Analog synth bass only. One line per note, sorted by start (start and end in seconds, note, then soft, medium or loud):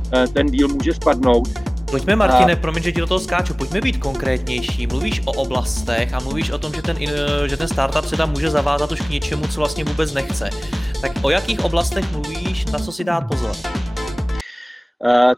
0.04 0.12 A1 medium
0.15 0.22 A1 medium
0.26 0.33 G1 medium
0.48 0.55 E1 medium
0.58 0.66 E1 loud
0.69 0.76 E1 medium
0.91 0.98 A1 medium
1.01 1.09 A1 loud
1.12 1.20 A1 medium
1.34 1.41 C2 medium
1.45 1.52 C2 loud
1.56 1.63 C2 medium
1.77 1.84 A1 medium
1.88 1.95 A1 loud
1.99 2.06 A1 medium
2.20 2.27 D2 medium
2.31 2.38 D2 loud
2.42 2.49 D2 medium
2.63 2.71 A1 medium
2.74 2.81 A1 loud
2.85 2.92 A1 medium
3.07 3.14 A1 medium
3.17 3.25 A1 loud
3.28 3.35 A1 medium
3.50 3.57 A1 medium
3.61 3.68 A1 loud
3.71 3.78 G1 medium
3.93 4.00 E1 medium
4.04 4.11 E1 loud
4.15 4.22 E1 medium
4.36 4.43 A1 medium
4.47 4.54 A1 loud
4.58 4.65 A1 medium
4.79 4.86 C2 medium
4.90 4.97 C2 loud
5.01 5.08 C2 medium
5.23 5.30 A1 medium
5.33 5.40 A1 loud
5.44 5.51 A1 medium
5.66 5.73 D2 medium
5.76 5.84 D2 loud
5.87 5.94 D2 medium
6.09 6.16 G1 medium
6.20 6.27 G1 loud
6.30 6.38 G1 medium
6.52 6.59 A1 medium
6.63 6.70 A1 loud
6.74 6.81 A1 medium
6.95 7.02 A1 medium
7.06 7.13 A1 loud
7.17 7.24 G1 loud
7.38 7.45 E1 medium
7.49 7.56 E1 loud
7.60 7.67 E1 medium
7.82 7.89 A1 medium
7.92 7.99 A1 loud
8.03 8.10 A1 medium
8.25 8.32 C2 medium
8.35 8.43 C2 loud
8.46 8.53 C2 medium
8.68 8.75 A1 medium
8.79 8.86 A1 loud
8.89 8.96 A1 medium
9.11 9.18 D2 medium
9.22 9.29 D2 loud
9.33 9.40 D2 medium
9.54 9.61 A1 medium
9.65 9.72 A1 loud
9.76 9.83 A1 medium
9.97 10.04 A1 medium
10.08 10.15 A1 loud
10.19 10.26 A1 medium
10.41 10.48 A1 medium
10.51 10.58 A1 loud
10.62 10.69 G1 loud
10.84 10.91 E1 medium
10.94 11.02 E1 loud
11.05 11.12 E1 medium
11.27 11.34 A1 medium
11.38 11.45 A1 loud
11.48 11.55 A1 medium
11.70 11.77 C2 medium
11.81 11.88 C2 loud
11.92 11.99 C2 medium
12.13 12.20 A1 medium
12.24 12.31 A1 medium
12.35 12.42 A1 loud
12.56 12.63 C2 medium
12.67 12.74 C2 loud
12.78 12.85 C2 medium
13.43 13.50 A1 medium
13.53 13.61 A1 loud
13.64 13.71 A1 medium
13.86 13.93 A1 medium
13.97 14.04 A1 loud
14.07 14.14 G1 loud
14.29 14.36 E1 medium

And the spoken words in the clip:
ten díl může spadnout. Pojďme, Martine, a... promiň, že ti do toho skáču, pojďme být konkrétnější. Mluvíš o oblastech a mluvíš o tom, že ten, že ten startup se tam může zavázat už k něčemu, co vlastně vůbec nechce. Tak o jakých oblastech mluvíš, na co si dát pozor? Uh,